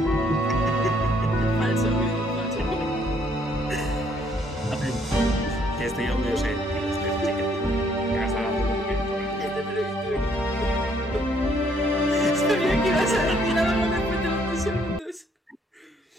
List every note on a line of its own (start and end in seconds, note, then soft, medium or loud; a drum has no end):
0.05 2.55 A1 medium
0.05 2.55 A2 medium
0.05 1.29 B3 medium
0.05 1.34 F#4 loud
0.05 2.55 B4 medium
0.05 1.28 C#5 medium
0.05 2.59 C#5 medium
0.05 1.28 E5 medium
0.05 2.59 A5 medium
0.05 4.76 B5 soft
0.05 4.13 D#6 soft
0.05 1.92 B6 soft
0.05 taiko medium
0.53 taiko medium
1.01 taiko medium
1.32 2.56 B3 medium
1.32 2.31 E4 medium
1.32 2.56 C#5 medium
1.32 2.56 E5 medium
1.32 3.90 E6 soft
1.32 3.18 F#6 soft
1.32 taiko medium
1.80 taiko medium
2.58 4.87 D2 soft
2.58 4.87 D3 soft
2.58 3.21 A3 soft
2.58 3.23 E4 medium
2.58 5.11 A4 medium
2.58 5.11 C5 medium
2.58 3.21 C5 soft
2.58 5.11 F#5 medium
2.58 3.20 F#5 soft
2.58 taiko medium
2.58 cymbal swell soft
3.06 taiko medium
3.21 4.88 A3 soft
3.21 4.48 D4 soft
3.21 4.88 C5 soft
3.21 4.88 F#5 soft
3.53 taiko medium
3.85 taiko medium
3.90 4.76 F6 soft
4.33 taiko medium
4.48 taiko low-mid medium
4.64 taiko mid medium
4.79 taiko mid medium
4.95 taiko low medium
5.11 10.13 G2 medium
5.11 6.02 A#3 medium
5.11 10.13 G4 medium
5.11 6.02 A#4 medium
5.11 10.13 D5 medium
5.11 10.13 G5 medium
5.11 8.17 E6 soft
5.11 9.81 A#6 soft
5.11 taiko medium
5.11 impact soft
5.27 taiko low-mid soft
5.43 7.29 A#5 soft
5.43 7.29 A6 soft
5.59 taiko medium
6.06 6.38 C4 medium
6.06 6.38 C5 medium
6.06 taiko medium
6.38 7.64 D4 medium
6.38 7.64 D5 medium
6.38 taiko medium
6.69 taiko low-mid soft
7.01 taiko low-mid soft
7.16 taiko low-mid soft
7.64 8.26 A#3 medium
7.64 8.26 A#4 medium
7.64 taiko medium
8.11 taiko medium
8.17 9.18 D#6 soft
8.27 8.91 A3 medium
8.27 8.90 A4 medium
8.58 taiko medium
8.90 9.85 G3 medium
8.90 9.85 G4 medium
8.90 taiko medium
10.16 14.99 C2 medium
10.16 11.08 A#3 medium
10.16 14.99 E4 medium
10.16 14.99 G4 medium
10.16 11.07 A#4 medium
10.16 14.99 C5 medium
10.16 14.99 E5 medium
10.16 14.99 G5 medium
10.16 14.87 E6 soft
10.16 13.61 B6 soft
10.16 taiko medium
10.63 taiko medium
10.81 14.87 G6 soft
11.11 11.43 C4 medium
11.11 11.43 C5 medium
11.11 taiko medium
11.43 12.69 D4 medium
11.43 12.69 D5 medium
11.43 taiko medium
12.69 13.32 A#3 loud
12.69 13.31 A#4 medium
12.69 taiko medium
13.17 taiko medium
13.32 13.95 A3 medium
13.32 13.96 A4 medium
13.64 taiko medium
13.94 14.88 G3 medium
13.94 14.90 G4 medium
13.94 taiko medium
14.29 14.99 E6 medium
14.59 taiko low-mid medium
14.74 taiko mid medium
14.90 taiko high medium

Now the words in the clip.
falso, que eres un falso. Ay. Que estoy orgulloso de ti, Esther, chica. Que la estás haciendo muy bien todo en tu vida. Este me lo he visto venir. Sabía que ibas a decir algo después de los dos segundos.